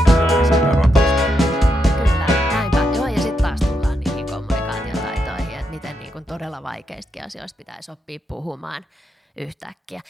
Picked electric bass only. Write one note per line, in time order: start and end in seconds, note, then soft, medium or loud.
0.07 0.33 E2 loud
0.39 0.57 D2 medium
0.72 0.81 C#2 medium
0.83 0.92 B1 medium
0.95 1.21 C#2 loud
1.27 1.45 D2 medium
1.62 1.70 E2 medium
1.72 1.81 D2 loud
1.85 2.06 C#2 loud
2.06 2.23 E2 medium
2.28 2.45 C#2 medium
2.52 2.68 A1 medium
2.72 2.98 B1 loud
3.06 3.23 B1 medium
3.40 3.48 C#2 medium
3.50 3.76 D2 loud
3.84 4.01 C#2 medium
4.06 4.28 F#1 medium
4.28 4.46 G#1 medium
4.50 4.76 A1 loud
4.84 5.01 B1 medium
5.17 5.25 C#2 loud
5.29 5.37 B1 loud
5.39 5.61 A1 loud
5.61 5.78 C#2 medium
5.84 6.01 A1 medium
6.05 6.23 F#1 medium
6.27 6.54 E1 loud
6.61 6.78 E1 medium
6.94 7.03 F#1 medium
7.05 7.31 G#1 loud
7.38 7.60 F#1 loud
7.60 7.78 E1 medium
7.82 8.00 F#1 medium